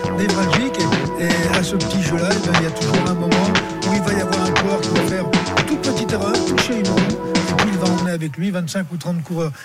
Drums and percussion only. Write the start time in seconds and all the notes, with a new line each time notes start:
0.04 kick, shaker
0.29 cross-stick, open hi-hat, shaker
0.42 shaker
0.54 kick, clap, shaker
0.80 open hi-hat, shaker
0.92 cross-stick, snare, shaker
1.05 kick, shaker
1.30 snare, open hi-hat, shaker
1.43 shaker
1.55 kick, cross-stick, clap, shaker
1.80 open hi-hat, shaker
1.93 kick, shaker
2.06 kick, closed hi-hat, shaker
2.18 closed hi-hat
2.31 cross-stick, open hi-hat, shaker
2.43 closed hi-hat, shaker
2.56 kick, clap, closed hi-hat, shaker
2.69 closed hi-hat
2.81 open hi-hat, shaker
2.94 cross-stick, snare, closed hi-hat, shaker
3.06 kick, closed hi-hat, shaker
3.32 snare, open hi-hat, shaker
3.44 closed hi-hat, shaker
3.57 kick, cross-stick, clap, closed hi-hat, shaker
3.69 closed hi-hat
3.82 open hi-hat, shaker
3.95 kick, closed hi-hat, shaker
4.07 kick, closed hi-hat, shaker
4.20 closed hi-hat
4.33 cross-stick, open hi-hat, shaker
4.45 closed hi-hat, shaker
4.58 kick, clap, closed hi-hat, shaker
4.70 closed hi-hat
4.83 open hi-hat, shaker
4.96 cross-stick, snare, closed hi-hat, shaker
5.08 kick, closed hi-hat, shaker
5.33 snare, open hi-hat, shaker
5.46 closed hi-hat, shaker
5.58 kick, cross-stick, clap, closed hi-hat, shaker
5.71 closed hi-hat
5.84 open hi-hat, shaker
5.96 kick, closed hi-hat, shaker
6.09 kick, closed hi-hat, shaker
6.22 closed hi-hat
6.34 cross-stick, open hi-hat, shaker
6.47 closed hi-hat, shaker
6.59 kick, clap, closed hi-hat, shaker
6.72 closed hi-hat
6.85 open hi-hat, shaker
6.97 cross-stick, snare, closed hi-hat, shaker
7.10 kick, closed hi-hat, shaker
7.35 snare, open hi-hat, shaker
7.48 closed hi-hat, shaker
7.60 kick, cross-stick, clap, closed hi-hat, shaker
7.73 closed hi-hat
7.85 open hi-hat, shaker
7.98 kick, closed hi-hat, shaker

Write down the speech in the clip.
névralgiques. Et, à ce petit jeu-là, eh ben, il y a toujours un moment où il va y avoir un coureur qui va faire une toute petite erreur, toucher une roue, et puis il va emmener avec lui 25 ou 30 coureurs.